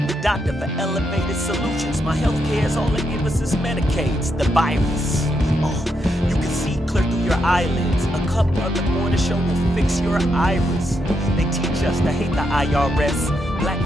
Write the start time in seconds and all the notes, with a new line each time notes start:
Already playing: F3 A3 D4 A5
0.03 D2
0.35 D2 G5
0.67 F2 F3
0.98 F2 F3 F5
1.62 D2 D3, snare
1.93 D#2 D#3, mid tom
2.09 floor tom
2.24 D1 D2 D3 D4 A4 E5, kick, crash
2.56 ride
2.87 D#1 D#2 D#3, kick, ride
3.19 D1 D2, ride
3.51 F1 F2 F3, snare, ride
3.82 D#1 D#2 D#3, kick, ride
4.14 D1 D2, ride
4.45 A#1 A#2 A#3, kick, ride
4.77 D1 D2 D3, kick, ride
5.08 ride
5.40 D#1 D#2 D#3, kick, ride
5.71 D1 D2, ride
6.04 F1 F2 F3, snare, ride
6.35 D#1 D#2 D#3, kick, ride
6.66 D1 D2, ride
6.97 A#1 A#2 A#3, kick, ride
7.28 F1 F2 F3 C4 G4, kick, crash
7.61 ride
7.91 F1 F2 F3, kick, ride
8.23 F1 F2, ride
8.55 G1 G2 G3, snare, ride
8.86 F1 F2 F3, kick, ride
9.18 F1 F2 F3, kick, ride
9.50 ride
9.81 F1 F2 F3 F4, kick, ride
10.12 ride
10.43 F1 F2 F3, kick, ride
10.75 F1 F2, ride
11.06 G1 G2 G3, ride
11.10 snare
11.39 F1 F2 F3, kick, ride
11.70 F1 F2 F3, snare
11.88 snare
12.04 snare
12.20 snare
12.32 D1 D2 D3 F3 D4 A4 F5, kick, crash
12.52 snare
12.65 G5, ride
12.81 A5
12.96 D#1 D#2 D#3, kick, ride
13.11 F5
13.28 D1 D2 D5, ride
13.59 F1 F2 F3 D5, snare, ride